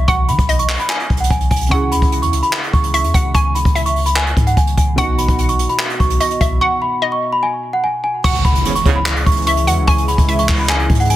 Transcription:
0.08 808-style bass B1, synth pluck F#5, celesta C#6, kick, closed hi-hat
0.29 808-style bass D#3, celesta B5, closed hi-hat
0.39 808-style bass B1, kick, closed hi-hat
0.49 synth pluck D#5, closed hi-hat
0.59 celesta C#6, closed hi-hat
0.69 clap, open hi-hat
0.79 celesta B5, closed hi-hat
0.90 celesta G#5, clap, closed hi-hat
1.00 closed hi-hat
1.10 808-style bass B1, kick, closed hi-hat
1.17 celesta F#5, closed hi-hat
1.24 closed hi-hat
1.30 808-style bass B1, celesta G#5, kick, closed hi-hat
1.40 closed hi-hat
1.51 808-style bass B1, celesta G#5, kick, closed hi-hat
1.56 closed hi-hat
1.61 closed hi-hat
1.66 felt piano C#3, closed hi-hat
1.70 808-style bass C#2, felt piano C#4 E4 G#4, synth pluck F#5, celesta C#6, kick, closed hi-hat
1.92 808-style bass D#2, celesta B5, closed hi-hat
2.02 808-style bass C#2, kick, closed hi-hat
2.12 closed hi-hat
2.22 808-style bass E2, celesta C#6, closed hi-hat
2.32 808-style bass C#2, closed hi-hat
2.43 celesta B5, closed hi-hat
2.53 clap, closed hi-hat
2.63 closed hi-hat
2.73 808-style bass C#2, celesta C#6, kick, closed hi-hat
2.84 closed hi-hat
2.94 synth pluck E5, celesta C#6, closed hi-hat
3.04 808-style bass E2, closed hi-hat
3.14 808-style bass C#2, synth pluck F#5, kick, closed hi-hat
3.35 808-style bass C#2, synth pluck G#5, celesta C#6, kick, closed hi-hat
3.55 celesta B5, closed hi-hat
3.65 808-style bass C#2, kick, closed hi-hat
3.75 synth pluck E5, closed hi-hat
3.86 celesta C#6, closed hi-hat
3.96 open hi-hat
4.06 celesta B5, closed hi-hat
4.16 celesta G#5, clap, closed hi-hat
4.27 closed hi-hat
4.37 808-style bass G#2, kick, closed hi-hat
4.47 celesta F#5, closed hi-hat
4.57 808-style bass C#2, celesta G#5, kick, closed hi-hat
4.67 closed hi-hat
4.77 808-style bass C#2, celesta G#5, kick, closed hi-hat
4.96 808-style bass B1, felt piano B2 B3 D#4, synth pluck F#5, celesta C#6, kick, closed hi-hat
5.01 felt piano F#4
5.18 celesta B5, closed hi-hat
5.28 808-style bass B1, kick, closed hi-hat
5.39 closed hi-hat
5.49 celesta C#6, closed hi-hat
5.59 closed hi-hat
5.69 celesta B5, closed hi-hat
5.79 clap, closed hi-hat
5.90 closed hi-hat
6.00 808-style bass B1, celesta C#6, kick, closed hi-hat
6.10 closed hi-hat
6.20 synth pluck D#5, celesta C#6, closed hi-hat
6.30 closed hi-hat
6.41 808-style bass B1, synth pluck E5, kick, closed hi-hat
6.61 synth pluck F#5, celesta C#6
6.82 celesta B5
7.02 synth pluck D#5
7.12 celesta C#6
7.32 celesta B5
7.43 celesta G#5
7.73 celesta F#5
7.84 celesta G#5
8.04 celesta G#5
8.24 808-style bass C#2, analog synth pad C#3 E3 G#3 E4, synth pluck F#5, celesta C#6, kick, crash, impact
8.35 closed hi-hat
8.45 808-style bass C#2, celesta B5, kick, closed hi-hat
8.55 closed hi-hat
8.65 brass ensemble E2 G#2 C#3, closed hi-hat
8.75 celesta C#6, closed hi-hat
8.86 808-style bass C#2, brass ensemble E2 G#2 C#3, kick, closed hi-hat
8.96 celesta B5
9.06 clap, closed hi-hat
9.16 closed hi-hat
9.26 808-style bass C#2, celesta C#6, kick, closed hi-hat
9.32 closed hi-hat
9.37 closed hi-hat
9.42 closed hi-hat
9.47 synth pluck E5, celesta C#6, closed hi-hat
9.57 closed hi-hat
9.67 808-style bass E2, synth pluck F#5, closed hi-hat
9.78 808-style bass C#2
9.87 808-style bass C#2, synth pluck G#5, celesta C#6, kick, closed hi-hat
9.98 closed hi-hat
10.08 celesta B5, closed hi-hat
10.18 808-style bass C#2, kick, closed hi-hat
10.28 synth pluck E5, closed hi-hat
10.39 celesta C#6, closed hi-hat
10.49 808-style bass C#2, kick, clap, open hi-hat
10.59 celesta B5
10.69 celesta G#5, clap, closed hi-hat
10.79 closed hi-hat
10.90 808-style bass G#2, kick, closed hi-hat
10.95 closed hi-hat
11.00 celesta F#5, closed hi-hat
11.05 closed hi-hat
11.10 celesta G#5, closed hi-hat

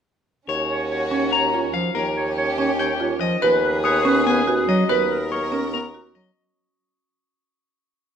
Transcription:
0.48 bassoon D#2, string section C#4 F#4, clean electric guitar C#5, clarinet C#5
0.70 clarinet C#5
0.91 clarinet C#5
1.11 marimba C#4, clarinet C#5
1.32 clarinet C#5, clean electric guitar A#5
1.53 marimba F4, clarinet C#5
1.74 bass clarinet F3, clean electric guitar F5
1.95 bassoon D#2, string section C#4 G4, clean electric guitar A#4, clarinet C#5
2.17 clarinet C#5
2.37 clarinet C#5
2.58 marimba C#4, clarinet C#5
2.79 clarinet C#5, clean electric guitar G5
3.00 marimba F4, clarinet C#5
3.21 bass clarinet F3, clean electric guitar D#5
3.41 bassoon D#2, string section B3 G#4, marimba B4, clarinet B4, clean electric guitar B4
3.63 clarinet B4
3.84 clarinet B4, clean electric guitar C#5, glockenspiel D#6
4.05 marimba C#4, clarinet B4
4.26 bass clarinet B3, clarinet B4, clean electric guitar G#5
4.47 marimba F#4, clarinet B4
4.68 bass clarinet F#3, clean electric guitar D#5
4.89 bassoon D#2, string section B3 A#4, clarinet A#4, clean electric guitar B4, marimba B4
5.11 clarinet A#4
5.32 clarinet A#4, clean electric guitar C#5, glockenspiel C#6
5.52 marimba C#4, clarinet A#4
5.73 bass clarinet B3, clarinet A#4, clean electric guitar A#5
5.94 marimba F#4, clarinet A#4
6.15 bass clarinet F#3, clean electric guitar D#5

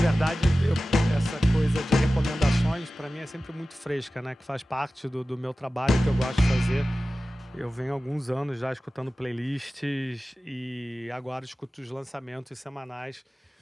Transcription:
Already playing: fingered electric bass A1
0.27 snare, ride
0.43 fingered electric bass F1, kick, snare, ride
0.76 snare, ride
0.93 fingered electric bass A1, kick, snare, ride
1.25 snare, ride
1.43 fingered electric bass A#1, kick, ride
1.75 snare, ride
1.92 fingered electric bass C2, kick, snare, ride
2.24 snare, ride
2.42 fingered electric bass A#1, kick, snare, crash, ride
5.88 fingered electric bass B1, kick, snare, ride
6.21 snare, ride
6.38 fingered electric bass A#1, kick, crash

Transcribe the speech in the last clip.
verdade, eu- essa coisa de recomendações, para mim, é sempre muito fresca, né? Que faz parte do, do meu trabalho que eu gosto de fazer. Eu venho alguns anos já escutando playlists e agora escuto os lançamentos semanais